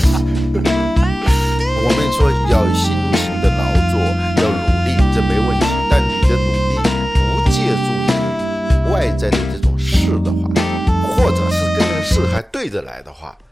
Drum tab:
HH |x-x-x-x-x-x-x-x-|x-x-x-x-x-x-x-x-|x-x-x-x-x-x-x-x-|x-x-x-x-x-x-x-x-|
TB |----x-------x---|----x-------x---|----x-------x---|----x-------x---|
SD |--o-o-------o---|----o-------o---|----o--o----o---|----o-------o---|
BD |o-----o-o-----o-|o-----o-o-----o-|o-----o-o-----o-|o-------o-----o-|

HH |x-x-x-x-x-x-x-x-|
TB |----x-------x---|
SD |----o-------o---|
BD |o-----o-o-----o-|